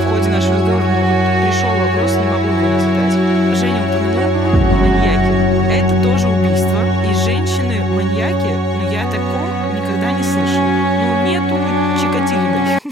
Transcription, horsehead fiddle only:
0, 0, Header, 1, 2, 480
1, 0, Start_track
1, 0, Tempo, 500000
1, 12276, End_track
2, 0, Start_track
2, 0, Title_t, "Horsehead fiddle"
2, 0, Program_c, 0, 110
2, 0, Note_on_c, 0, 64, 97
2, 675, Note_on_c, 0, 66, 108
2, 689, Note_off_c, 0, 64, 0
2, 1909, Note_on_c, 0, 64, 109
2, 1923, Note_off_c, 0, 66, 0
2, 4006, Note_on_c, 0, 66, 84
2, 4021, Note_off_c, 0, 64, 0
2, 4089, Note_on_c, 0, 64, 84
2, 4103, Note_off_c, 0, 66, 0
2, 4172, Note_on_c, 0, 62, 85
2, 4187, Note_off_c, 0, 64, 0
2, 4277, Note_on_c, 0, 64, 78
2, 4289, Note_on_c, 0, 68, 64
2, 4292, Note_off_c, 0, 62, 0
2, 4296, Note_off_c, 0, 64, 0
2, 4362, Note_on_c, 0, 66, 92
2, 4376, Note_off_c, 0, 68, 0
2, 5584, Note_off_c, 0, 66, 0
2, 8652, Note_on_c, 0, 59, 79
2, 9248, Note_on_c, 0, 61, 99
2, 9263, Note_off_c, 0, 59, 0
2, 11090, Note_on_c, 0, 62, 105
2, 11105, Note_off_c, 0, 61, 0
2, 11707, Note_on_c, 0, 61, 102
2, 11721, Note_off_c, 0, 62, 0
2, 12276, Note_off_c, 0, 61, 0
2, 12276, End_track
0, 0, End_of_file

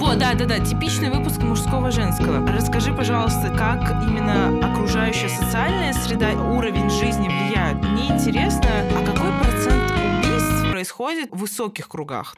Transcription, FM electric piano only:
0, 0, Header, 1, 2, 480
1, 0, Start_track
1, 0, Tempo, 535714
1, 52, Time_signature, 4, 2, 24, 8
1, 9616, End_track
2, 0, Start_track
2, 0, Title_t, "FM electric piano"
2, 0, Program_c, 0, 5
2, 42, Note_on_c, 0, 54, 58
2, 50, Note_on_c, 0, 59, 57
2, 57, Note_on_c, 0, 63, 55
2, 64, Note_on_c, 0, 68, 69
2, 225, Control_c, 0, 64, 127
2, 1931, Note_off_c, 0, 54, 0
2, 1935, Note_off_c, 0, 59, 0
2, 1939, Note_off_c, 0, 63, 0
2, 1942, Note_off_c, 0, 68, 0
2, 1962, Note_on_c, 0, 54, 60
2, 1969, Note_on_c, 0, 59, 60
2, 1976, Note_on_c, 0, 63, 54
2, 1982, Note_on_c, 0, 68, 70
2, 3851, Note_off_c, 0, 54, 0
2, 3855, Note_off_c, 0, 59, 0
2, 3858, Note_off_c, 0, 63, 0
2, 3861, Note_off_c, 0, 68, 0
2, 3880, Note_on_c, 0, 54, 63
2, 3890, Note_on_c, 0, 59, 59
2, 3897, Note_on_c, 0, 63, 58
2, 3903, Note_on_c, 0, 70, 71
2, 3904, Control_c, 0, 64, 0
2, 4042, Control_c, 0, 64, 127
2, 5533, Note_off_c, 0, 54, 0
2, 5538, Note_off_c, 0, 59, 0
2, 5541, Note_off_c, 0, 63, 0
2, 5544, Note_off_c, 0, 70, 0
2, 5560, Note_on_c, 0, 53, 66
2, 5567, Note_on_c, 0, 59, 58
2, 5575, Note_on_c, 0, 61, 59
2, 5580, Note_on_c, 0, 68, 70
2, 5582, Control_c, 0, 64, 0
2, 5733, Control_c, 0, 64, 127
2, 7212, Note_off_c, 0, 53, 0
2, 7216, Note_off_c, 0, 59, 0
2, 7220, Note_off_c, 0, 61, 0
2, 7223, Note_off_c, 0, 68, 0
2, 7250, Note_on_c, 0, 53, 51
2, 7253, Note_on_c, 0, 59, 50
2, 7256, Note_on_c, 0, 61, 50
2, 7256, Note_on_c, 0, 77, 66
2, 7261, Note_on_c, 0, 63, 58
2, 7477, Note_off_c, 0, 77, 0
2, 7495, Note_on_c, 0, 80, 66
2, 7717, Note_off_c, 0, 80, 0
2, 7722, Note_off_c, 0, 59, 0
2, 7726, Note_off_c, 0, 63, 0
2, 7728, Note_on_c, 0, 54, 65
2, 7731, Note_off_c, 0, 53, 0
2, 7733, Note_on_c, 0, 59, 60
2, 7734, Note_off_c, 0, 61, 0
2, 7737, Note_on_c, 0, 63, 58
2, 7741, Note_on_c, 0, 68, 70
2, 7745, Control_c, 0, 64, 0
2, 7907, Control_c, 0, 64, 127
2, 7920, Note_off_c, 0, 54, 0
2, 7922, Note_off_c, 0, 59, 0
2, 7924, Note_off_c, 0, 63, 0
2, 7926, Note_off_c, 0, 68, 0
2, 7968, Note_on_c, 0, 54, 67
2, 7974, Note_on_c, 0, 59, 62
2, 7979, Note_on_c, 0, 63, 61
2, 7983, Note_on_c, 0, 68, 75
2, 8707, Note_off_c, 0, 54, 0
2, 8710, Note_off_c, 0, 59, 0
2, 8712, Note_off_c, 0, 63, 0
2, 8715, Note_off_c, 0, 68, 0
2, 9616, End_track
0, 0, End_of_file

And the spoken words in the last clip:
Вот, да, да, да, типичный выпуск мужского-женского. Расскажи, пожалуйста, как именно окружающая социальная среда, уровень жизни влияют. Мне интересно, а какой процент убийств происходит в высоких кругах?